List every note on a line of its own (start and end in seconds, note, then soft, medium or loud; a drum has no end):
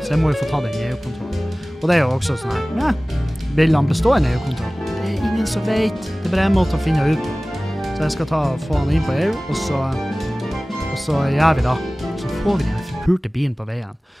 0.00 0.11 A1 medium
0.00 0.11 F#3 medium
0.00 0.10 D4 medium
0.00 0.10 E4 medium
0.00 0.10 B4 loud
0.00 snare soft
0.05 0.18 B4 loud
0.12 0.30 B1 medium
0.12 0.33 D3 medium
0.12 0.33 B3 medium
0.12 0.34 E4 medium
0.12 0.34 F#4 medium
0.12 hi-hat pedal medium
0.12 ride medium
0.17 0.33 A4 medium
0.31 0.48 C#5 loud
0.31 muted upright bass stroke soft
0.31 ride medium
0.41 0.71 A#1 loud
0.41 0.62 A#2 medium
0.41 0.63 G#3 medium
0.41 0.60 G#3 medium
0.41 0.60 C4 medium
0.41 0.60 D4 medium
0.41 0.63 D4 medium
0.41 0.60 F4 medium
0.41 0.60 G4 medium
0.41 0.64 G4 medium
0.41 ride medium
0.47 1.04 D5 loud
0.71 1.01 C2 medium
0.71 0.92 A#2 medium
0.71 0.92 G#3 medium
0.71 0.93 D4 medium
0.71 0.93 G4 medium
0.71 hi-hat pedal medium
0.71 ride medium
0.91 ride medium
1.01 1.19 D2 medium
1.01 1.22 A#2 medium
1.01 1.22 G#3 medium
1.01 1.23 D4 medium
1.01 1.23 G4 medium
1.01 ride medium
1.20 1.30 G#3 medium
1.20 1.30 C4 medium
1.20 1.30 D4 medium
1.20 1.31 F4 medium
1.20 1.31 G4 medium
1.20 muted upright bass stroke soft
1.31 1.60 F2 loud
1.31 1.51 A#2 medium
1.31 1.44 G#3 medium
1.31 1.52 G#3 medium
1.31 1.45 D4 medium
1.31 1.52 D4 medium
1.31 1.44 G4 medium
1.31 1.53 G4 medium
1.31 1.45 C5 loud
1.31 hi-hat pedal medium
1.31 ride medium
1.52 ride medium
1.61 1.79 D#2 medium
1.61 1.81 D#3 medium
1.61 1.81 A#3 medium
1.61 1.82 C4 medium
1.61 1.82 G4 medium
1.61 ride medium
1.79 muted upright bass stroke soft
1.79 ride medium
1.89 2.19 G2 loud
1.89 2.11 D#3 medium
1.89 2.11 A#3 medium
1.89 2.12 C4 medium
1.89 hi-hat pedal medium
1.89 ride medium
1.93 2.12 G4 medium
2.10 ride medium
2.20 2.38 F2 medium
2.20 2.40 D#3 soft
2.20 2.41 A#3 medium
2.20 2.42 C4 medium
2.20 2.42 G4 medium
2.20 ride medium
2.25 2.43 A#4 loud
2.40 2.51 G4 loud
2.40 muted upright bass stroke soft
2.49 2.78 D#2 loud
2.49 2.70 D#3 medium
2.49 2.62 A#3 medium
2.49 2.71 A#3 medium
2.49 2.71 C4 medium
2.49 2.62 D#4 medium
2.49 2.62 G4 medium
2.49 2.71 G4 medium
2.49 2.62 C5 loud
2.49 hi-hat pedal medium
2.49 ride medium
2.55 2.65 A4 medium
2.68 2.79 A#3 medium
2.68 2.78 C4 medium
2.68 2.79 D4 medium
2.68 2.79 D#4 medium
2.68 2.79 G4 medium
2.77 3.08 C2 loud
2.77 3.00 C3 medium
2.77 2.91 A#3 loud
2.77 2.91 D4 medium
2.77 2.91 D#4 medium
2.77 2.91 C5 loud
2.77 ride medium
2.81 3.00 D#3 medium
2.81 3.01 A#3 medium
2.81 3.01 D4 medium
3.07 3.37 A#1 loud
3.07 3.29 C3 medium
3.07 3.29 D#3 medium
3.07 3.21 A#3 loud
3.07 3.21 D4 loud
3.07 3.20 D#4 medium
3.07 3.21 G4 loud
3.07 hi-hat pedal medium
3.07 ride medium
3.11 3.30 A#3 medium
3.11 3.30 D4 medium
3.28 ride medium
3.37 3.67 A1 medium
3.37 3.58 F2 medium
3.37 3.59 D#3 medium
3.37 3.59 A3 medium
3.37 ride medium
3.42 3.60 C4 medium
3.58 3.96 A3 medium
3.58 3.96 C4 medium
3.58 3.97 D#4 medium
3.58 3.96 F4 medium
3.58 3.96 G4 medium
3.67 3.97 G1 loud
3.67 3.89 F2 medium
3.67 3.89 D#3 medium
3.67 3.89 A3 medium
3.67 hi-hat pedal medium
3.67 high tom soft
3.71 3.90 C4 medium
3.88 high tom medium
3.98 4.27 C2 medium
3.98 4.18 F3 medium
3.98 4.42 G3 medium
3.98 4.18 A3 medium
3.98 4.09 A3 medium
3.98 4.43 E4 medium
3.98 4.19 E4 medium
3.98 4.09 E4 medium
3.98 4.43 F4 medium
3.98 4.43 A4 loud
3.98 4.09 A4 medium
3.98 kick medium
3.98 crash medium
4.02 4.09 C4 medium
4.02 4.20 G4 medium
4.02 4.09 G4 medium
4.02 4.09 E5 medium
4.17 4.45 A3 medium
4.17 4.46 C4 medium
4.17 4.47 C4 medium
4.17 4.46 F4 medium
4.17 kick loud
4.17 crash medium
4.21 4.47 G4 medium
4.21 4.47 A4 medium
4.21 4.47 F5 medium
4.27 4.57 D2 loud
4.27 4.47 F3 medium
4.27 4.48 A3 medium
4.27 4.48 E4 medium
4.27 4.48 G4 medium
4.27 hi-hat pedal medium
4.47 4.59 C4 medium
4.47 4.59 E4 medium
4.47 4.59 G4 medium
4.47 ride medium
4.51 4.60 A4 medium
4.51 4.60 C5 medium
4.51 4.60 G5 loud
4.57 4.86 E2 medium
4.57 4.68 C3 medium
4.57 4.67 E3 medium
4.57 4.77 F3 medium
4.57 4.78 A3 medium
4.57 4.68 A3 medium
4.57 4.78 E4 medium
4.57 4.79 G4 medium
4.57 ride medium
4.61 4.69 G4 medium
4.61 4.69 C5 medium
4.61 4.68 E5 medium
4.61 4.69 A5 medium
4.76 5.04 C3 loud
4.76 5.04 E3 medium
4.76 5.15 A3 medium
4.76 5.04 A3 loud
4.76 5.15 C4 medium
4.76 5.15 E4 medium
4.76 5.15 F4 medium
4.76 5.15 G4 medium
4.76 5.05 G4 medium
4.76 5.05 C5 medium
4.76 5.05 E5 medium
4.76 5.05 A5 loud
4.86 5.16 G2 loud
4.86 5.06 F3 medium
4.86 5.07 A3 medium
4.86 5.07 E4 medium
4.86 5.08 G4 medium
4.86 hi-hat pedal medium
4.86 ride medium
5.06 ride medium
5.16 5.45 D#2 loud
5.16 5.36 D#3 medium
5.16 5.35 G#3 medium
5.16 5.34 A#3 medium
5.16 5.37 A#3 medium
5.16 5.34 C#4 medium
5.16 5.37 C#4 medium
5.16 5.34 D#4 medium
5.16 5.34 F4 medium
5.16 5.36 F4 medium
5.16 5.34 F#4 medium
5.16 5.38 F#4 medium
5.16 5.36 A#4 medium
5.16 5.36 C#5 medium
5.16 5.36 G#5 loud
5.16 ride medium
5.33 5.72 F#3 loud
5.33 5.73 C#4 loud
5.33 5.73 D#4 medium
5.33 5.73 A#4 loud
5.37 5.46 A#3 medium
5.37 5.47 C#4 medium
5.37 5.47 D#4 medium
5.37 5.47 F#4 medium
5.37 5.47 A#4 medium
5.37 5.47 C#5 medium
5.37 5.47 F#5 medium
5.45 5.75 A#2 loud
5.45 5.65 D#3 medium
5.45 6.21 F#3 medium
5.45 5.66 A#3 medium
5.45 6.20 A#3 medium
5.45 5.66 C#4 medium
5.45 6.21 D#4 medium
5.45 5.67 F#4 medium
5.45 6.22 A#4 medium
5.45 hi-hat pedal medium
5.45 ride medium
5.50 5.76 C#4 medium
5.50 6.22 F#4 medium
5.50 6.22 D#5 loud
5.65 6.03 A#3 medium
5.65 6.03 C4 medium
5.65 6.03 D#4 medium
5.65 6.04 F#4 medium
5.65 6.04 G#4 medium
5.65 ride medium
5.76 5.96 G#2 medium
5.76 5.93 G#2 medium
5.76 5.96 F#3 soft
5.76 5.97 A#3 medium
5.76 5.97 C4 medium
5.76 ride medium
5.95 muted upright bass stroke soft
5.95 snare soft
6.05 6.35 F#2 medium
6.05 6.25 G#2 medium
6.05 6.35 F#3 medium
6.05 6.26 F#3 medium
6.05 6.33 A#3 medium
6.05 6.26 A#3 medium
6.05 6.34 C4 medium
6.05 6.26 C4 medium
6.05 6.35 G#4 medium
6.05 hi-hat pedal medium
6.05 ride medium
6.24 snare medium
6.24 ride medium
6.34 6.64 F2 loud
6.34 7.17 D3 medium
6.34 7.17 A#3 medium
6.34 6.55 A#3 medium
6.34 7.17 C4 medium
6.34 6.53 C4 medium
6.34 6.55 D4 medium
6.34 6.53 E4 medium
6.34 6.53 F4 loud
6.34 7.17 A4 medium
6.34 6.53 A4 medium
6.34 6.56 A4 medium
6.34 6.53 E5 medium
6.34 ride medium
6.38 6.57 C5 medium
6.54 6.83 A3 loud
6.54 6.83 D4 loud
6.54 6.85 D4 medium
6.54 6.84 F4 loud
6.54 6.84 A4 medium
6.54 6.84 C5 medium
6.54 6.84 F5 loud
6.54 kick loud
6.54 crash medium
6.65 6.94 C2 loud
6.65 6.84 A#3 medium
6.65 6.85 D4 medium
6.65 6.85 A4 medium
6.65 6.86 C5 medium
6.65 hi-hat pedal medium
6.83 7.12 A3 medium
6.83 7.13 D4 medium
6.83 7.15 F4 loud
6.83 7.13 G4 medium
6.83 7.15 C5 loud
6.83 7.14 D5 loud
6.83 7.14 G5 loud
6.83 ride medium
6.94 7.23 A#1 medium
6.94 7.14 A#3 medium
6.94 7.15 D4 medium
6.94 7.15 A4 medium
6.94 7.16 C5 medium
6.94 ride medium
7.13 7.41 D3 medium
7.13 7.41 F3 loud
7.13 7.41 A3 loud
7.13 7.51 A#3 medium
7.13 7.52 C4 medium
7.13 7.52 D4 medium
7.13 7.52 F4 medium
7.13 7.43 F4 loud
7.13 7.52 A4 medium
7.13 7.43 C5 medium
7.13 7.43 D5 medium
7.13 7.42 A5 loud
7.13 ride medium
7.24 7.52 A1 medium
7.24 7.44 A#3 medium
7.24 7.44 D4 medium
7.24 7.45 A4 medium
7.24 7.45 C5 medium
7.24 hi-hat pedal soft
7.24 ride medium
7.42 7.53 A3 medium
7.42 7.54 D4 medium
7.42 7.53 F4 medium
7.42 ride medium
7.46 7.56 D4 loud
7.46 7.55 A4 loud
7.46 7.56 C5 medium
7.46 7.56 F5 loud
7.53 7.82 G1 medium
7.53 7.72 D3 loud
7.53 7.72 F3 medium
7.53 7.73 G3 medium
7.53 7.71 A#3 loud
7.53 7.74 D4 medium
7.53 7.75 F4 medium
7.53 7.74 G4 medium
7.53 7.75 A#4 medium
7.53 7.74 D5 loud
7.53 7.74 F5 loud
7.53 7.74 A#5 loud
7.53 ride medium
7.72 8.10 A#3 medium
7.72 8.10 D4 medium
7.72 8.10 G4 medium
7.76 8.12 F4 medium
7.76 8.13 A#4 medium
7.76 8.13 D5 medium
7.76 8.13 G5 loud
7.83 8.13 A#1 loud
7.83 8.03 G3 medium
7.83 8.03 D4 medium
7.83 8.04 F4 medium
7.83 8.04 A#4 medium
7.83 hi-hat pedal medium
7.83 ride medium
8.02 8.12 G3 medium
8.02 8.12 A#3 medium
8.02 8.12 D4 medium
8.02 8.12 E4 medium
8.02 8.12 A4 medium
8.02 ride medium
8.12 8.42 C2 medium
8.12 8.33 C3 medium
8.12 8.33 A#3 medium
8.12 8.34 E4 medium
8.12 8.34 A4 medium
8.12 ride medium
8.40 8.72 D2 medium
8.40 8.63 C3 medium
8.40 8.54 E3 medium
8.40 8.54 A#3 medium
8.40 8.63 A#3 medium
8.40 8.54 D4 medium
8.40 8.55 A4 medium
8.40 hi-hat pedal medium
8.40 high tom medium
8.45 8.64 E4 medium
8.45 8.64 A4 medium
8.62 mid tom medium
8.73 9.01 F2 loud
8.73 8.92 F3 medium
8.73 8.90 G3 medium
8.73 8.82 A3 medium
8.73 8.93 A3 medium
8.73 8.90 C4 medium
8.73 8.82 C4 medium
8.73 8.90 E4 medium
8.73 8.94 E4 medium
8.73 8.90 F4 medium
8.73 8.82 F4 medium
8.73 8.82 G4 medium
8.73 8.94 G4 medium
8.73 8.82 A4 medium
8.73 8.90 A4 medium
8.73 8.82 F5 loud
8.73 kick medium
8.73 crash medium
8.91 9.20 C4 loud
8.91 9.19 E4 loud
8.91 9.20 E4 medium
8.91 9.19 G4 loud
8.91 9.20 A4 medium
8.91 9.20 C5 medium
8.91 9.20 G5 loud
8.91 kick loud
8.91 crash medium
9.03 9.31 G2 medium
9.03 9.22 F3 medium
9.03 9.23 A3 medium
9.03 9.23 E4 medium
9.03 9.24 G4 medium
9.03 hi-hat pedal medium
9.21 9.31 C3 medium
9.21 9.31 E3 medium
9.21 9.31 A3 medium
9.21 9.32 G4 loud
9.21 9.32 C5 loud
9.21 9.32 E5 medium
9.21 9.32 A5 loud
9.21 ride medium
9.32 9.45 D2 medium
9.32 9.52 D3 soft
9.32 9.49 F3 medium
9.32 9.49 A3 medium
9.32 9.49 C4 medium
9.32 9.53 C4 medium
9.32 9.53 F4 soft
9.32 9.53 G4 medium
9.32 9.50 A4 medium
9.32 9.50 E5 medium
9.32 9.50 F5 medium
9.32 9.50 C6 loud
9.32 ride medium
9.43 9.52 C2 medium
9.50 9.62 A1 medium
9.50 9.78 F3 loud
9.50 9.61 G3 medium
9.50 9.78 A3 loud
9.50 9.78 C4 loud
9.50 9.61 C4 medium
9.50 9.61 E4 medium
9.50 9.61 F4 medium
9.50 9.61 G4 medium
9.50 9.79 A4 loud
9.50 9.79 E5 medium
9.50 9.79 F5 loud
9.50 9.79 C6 loud
9.50 snare medium
9.61 9.91 F2 loud
9.61 9.81 D3 medium
9.61 9.75 F3 medium
9.61 9.75 C4 medium
9.61 9.82 C4 medium
9.61 9.75 E4 medium
9.61 9.82 F4 medium
9.61 9.75 G4 loud
9.61 9.83 G4 medium
9.61 hi-hat pedal medium
9.61 ride medium
9.91 10.20 G2 medium
9.91 10.11 G3 medium
9.91 10.08 G3 medium
9.91 10.08 A#3 loud
9.91 10.08 A#3 medium
9.91 10.12 A#3 medium
9.91 10.09 D4 medium
9.91 10.08 D4 medium
9.91 10.09 F4 medium
9.91 10.10 F4 medium
9.91 10.12 F4 medium
9.91 10.09 G4 medium
9.91 10.08 A4 medium
9.91 10.13 A4 medium
9.91 10.10 A#4 medium
9.91 10.10 D5 loud
9.91 10.10 G5 loud
9.91 ride medium
10.10 10.39 D3 loud
10.10 10.39 F3 medium
10.10 10.40 A3 loud
10.10 10.41 F4 medium
10.10 10.41 A#4 medium
10.10 10.41 D5 medium
10.10 10.41 A5 loud
10.10 snare medium
10.20 10.51 A#2 loud
10.20 10.41 G3 medium
10.20 10.41 A#3 medium
10.20 10.42 F4 medium
10.20 10.42 A4 medium
10.20 hi-hat pedal medium
10.20 ride medium
10.40 10.50 D3 medium
10.40 10.50 F3 medium
10.40 10.50 G3 medium
10.40 10.50 A#3 medium
10.40 10.50 C4 medium
10.40 10.50 D4 medium
10.40 10.50 E4 medium
10.40 10.51 F4 medium
10.40 10.51 A4 medium
10.40 10.51 D5 loud
10.40 10.51 A#5 loud
10.40 ride medium
10.50 10.70 C3 medium
10.50 10.80 C3 medium
10.50 10.59 E3 medium
10.50 10.59 G3 medium
10.50 10.71 A#3 soft
10.50 10.59 C4 medium
10.50 10.72 E4 soft
10.50 10.72 G4 medium
10.50 10.61 A#4 medium
10.50 10.61 E5 medium
10.50 10.61 G5 medium
10.50 10.61 C6 medium
10.50 ride medium
10.69 10.98 E3 loud
10.69 10.98 G3 loud
10.69 10.98 C4 loud
10.69 10.98 A#4 medium
10.69 10.98 E5 medium
10.69 10.98 G5 medium
10.69 10.98 C6 loud
10.69 snare medium
10.80 10.98 G2 loud
10.80 11.00 C3 medium
10.80 10.94 G3 loud
10.80 11.01 A#3 medium
10.80 10.94 C4 medium
10.80 10.94 E4 medium
10.80 11.01 E4 medium
10.80 11.02 G4 medium
10.80 10.93 A#4 medium
10.80 hi-hat pedal medium
10.80 ride medium
10.99 muted upright bass stroke soft
10.99 ride medium
11.09 11.39 F2 loud
11.09 11.30 F3 medium
11.09 11.31 A3 medium
11.09 11.28 A3 medium
11.09 11.28 C4 medium
11.09 11.29 C4 medium
11.09 11.28 E4 medium
11.09 11.31 E4 medium
11.09 11.29 G4 medium
11.09 11.29 A4 loud
11.09 11.29 E5 loud
11.09 ride medium
11.13 11.32 G4 medium
11.30 11.59 A3 loud
11.30 11.59 C4 medium
11.30 11.60 C4 medium
11.30 11.59 F4 medium
11.30 11.60 G4 medium
11.30 11.59 A4 medium
11.30 11.60 F5 medium
11.38 11.51 E2 loud
11.38 11.59 F3 medium
11.38 11.86 G3 medium
11.38 11.60 A3 medium
11.38 11.60 E4 medium
11.38 11.86 E4 medium
11.38 11.85 F4 medium
11.38 11.61 G4 medium
11.38 11.86 A4 medium
11.38 hi-hat pedal medium
11.38 ride medium
11.50 11.58 C2 medium
11.58 11.68 A1 medium
11.58 11.89 C4 medium
11.58 11.89 E4 medium
11.58 11.89 G4 medium
11.58 11.89 A4 loud
11.58 11.89 C5 medium
11.58 11.89 G5 loud
11.58 kick medium
11.58 crash medium
11.69 11.98 C2 medium
11.69 11.89 F3 medium
11.69 11.87 G3 medium
11.69 11.90 A3 medium
11.69 11.87 C4 soft
11.69 11.87 E4 soft
11.69 11.91 E4 medium
11.69 11.87 F4 soft
11.69 11.91 G4 medium
11.69 11.87 A4 medium
11.99 12.28 A1 loud
11.99 12.19 F3 medium
11.99 12.30 G3 medium
11.99 12.20 A3 medium
11.99 12.10 A3 medium
11.99 12.30 C4 medium
11.99 12.09 C4 medium
11.99 12.10 C4 medium
11.99 12.30 E4 medium
11.99 12.10 E4 medium
11.99 12.21 E4 medium
11.99 12.30 F4 medium
11.99 12.10 G4 medium
11.99 12.21 G4 medium
11.99 12.30 A4 medium
11.99 12.09 A4 medium
11.99 12.10 E5 medium
11.99 hi-hat pedal medium
11.99 ride medium
12.18 12.47 F3 medium
12.18 12.47 A3 medium
12.18 12.47 B3 medium
12.18 12.47 D4 medium
12.18 12.47 F4 medium
12.18 12.47 A4 medium
12.18 12.47 D5 medium
12.18 ride medium
12.28 12.58 B1 medium
12.28 12.49 B2 medium
12.28 12.50 F3 medium
12.28 12.42 A3 loud
12.28 12.51 A3 medium
12.28 12.42 D4 medium
12.28 12.42 F4 medium
12.28 12.43 B4 loud
12.28 ride medium
12.33 12.51 D4 medium
12.47 12.60 A3 medium
12.47 12.60 D4 medium
12.47 12.60 F4 medium
12.47 12.61 A4 medium
12.47 12.61 B4 medium
12.47 12.61 F5 medium
12.47 snare medium
12.51 12.61 D4 medium
12.59 12.76 A1 loud
12.59 12.79 B2 medium
12.59 12.88 D3 medium
12.59 12.80 F3 medium
12.59 12.88 F3 medium
12.59 12.88 A3 medium
12.59 12.80 A3 medium
12.59 12.81 D4 medium
12.59 12.89 D5 medium
12.59 12.89 A5 medium
12.59 hi-hat pedal medium
12.59 ride medium
12.63 12.89 F4 medium
12.63 12.89 B4 medium
12.78 muted upright bass stroke soft
12.78 ride medium
12.88 13.06 E1 medium
12.88 13.06 B2 medium
12.88 13.06 D3 medium
12.88 13.06 E3 medium
12.88 13.06 G#3 medium
12.88 13.06 B3 medium
12.88 13.06 D4 medium
12.88 ride medium
12.92 13.06 E4 medium
12.92 13.06 G#4 medium
12.92 13.06 B4 medium
12.92 13.06 D5 medium
12.92 13.06 G#5 medium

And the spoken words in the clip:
Så jeg må jo få ta den EU-kontrollen. Og det er jo også sånn her Nei, vil han bestå en EU-kontroll? Det er ingen som vet. Det er bare en måte å finne ut på. Så jeg skal ta, få han inn på EU, og så, og så gjør vi det. Og så får vi den forpulte bilen på veien,